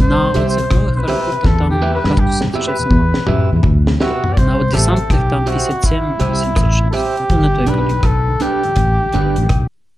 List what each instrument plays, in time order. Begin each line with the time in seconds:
0.00 fingered electric bass C2, flugelhorn C5
0.22 tonewheel organ C3
0.34 fingered electric bass C2, tonewheel organ G3 C4 E4, clean electric guitar G4 C5 E5, closed hi-hat
0.49 flugelhorn C5
0.58 tonewheel organ C3, closed hi-hat
0.71 fingered electric bass B1, kick, cross-stick, closed hi-hat
0.95 tonewheel organ C3, flugelhorn B4 C5
1.08 tonewheel organ G3 C4 E4, clean electric guitar G4 C5 E5, open hi-hat
1.32 tonewheel organ C3, closed hi-hat
1.44 fingered electric bass E2, flugelhorn A4, kick, snare
1.69 tonewheel organ E2 B2, flugelhorn G4
1.81 tonewheel organ G3 B3 E4, clean electric guitar G4 B4 E5
1.94 flugelhorn B4
2.04 tonewheel organ E2 B2, fingered electric bass G2, snare
2.17 flugelhorn G4, kick
2.41 tonewheel organ E2 B2, snare
2.54 tonewheel organ G3 B3 E4, clean electric guitar G4 B4 E5
2.67 flugelhorn B4
2.79 tonewheel organ E2 B2
2.91 fingered electric bass E2, kick
3.14 tonewheel organ E2 B2, snare
3.27 fingered electric bass F#2, tonewheel organ G3 B3 E4, clean electric guitar G4 B4 E5, mid tom
3.52 tonewheel organ E2 B2, fingered electric bass E2
3.63 fingered electric bass D2, kick, floor tom
3.87 tonewheel organ E2 B2, snare
4.00 tonewheel organ G3 B3 E4, flugelhorn F#4, clean electric guitar G4 B4 E5, snare
4.24 tonewheel organ E2 B2, floor tom
4.33 flugelhorn D5
4.37 fingered electric bass C2, flugelhorn C5, kick, closed hi-hat
4.62 tonewheel organ C3
4.73 fingered electric bass A1, tonewheel organ G3 C4 E4, clean electric guitar G4 C5 E5, flugelhorn A4, closed hi-hat
4.96 tonewheel organ C3, closed hi-hat
5.10 fingered electric bass B1, flugelhorn G4, kick, cross-stick, closed hi-hat
5.35 tonewheel organ C3
5.46 tonewheel organ G3 C4 E4, flugelhorn F#4, clean electric guitar G4 C5 E5, closed hi-hat
5.71 tonewheel organ C3, closed hi-hat
5.83 flugelhorn E4, kick, closed hi-hat
6.09 tonewheel organ C3
6.20 fingered electric bass C2, tonewheel organ G3 C4 E4, clean electric guitar G4 C5 E5, closed hi-hat
6.43 tonewheel organ C3, closed hi-hat
6.56 fingered electric bass A1, kick, cross-stick, closed hi-hat
6.81 tonewheel organ C3
6.91 tonewheel organ G3 C4, clean electric guitar G4 C5 E5, flugelhorn A4, open hi-hat
6.95 tonewheel organ E4, flugelhorn G4
7.17 tonewheel organ C3, closed hi-hat
7.30 fingered electric bass G1, kick, closed hi-hat
7.55 tonewheel organ G2 D3
7.67 fingered electric bass B1, tonewheel organ G3 B3 D4, clean electric guitar D4 G4 B4, flugelhorn B4, closed hi-hat
7.89 tonewheel organ G2 D3, closed hi-hat
8.03 fingered electric bass B1, flugelhorn A4, kick, cross-stick, closed hi-hat
8.28 tonewheel organ G2 D3
8.40 tonewheel organ G3 B3 D4, clean electric guitar D4 G4 B4, flugelhorn G4, closed hi-hat
8.63 tonewheel organ G2 D3, closed hi-hat
8.76 fingered electric bass A1, kick, closed hi-hat
9.00 tonewheel organ G2 D3
9.12 fingered electric bass G1, tonewheel organ G3 B3 D4, clean electric guitar D4 G4 B4, closed hi-hat
9.36 fingered electric bass A1, tonewheel organ G2 D3, closed hi-hat
9.49 fingered electric bass B1, kick, cross-stick, closed hi-hat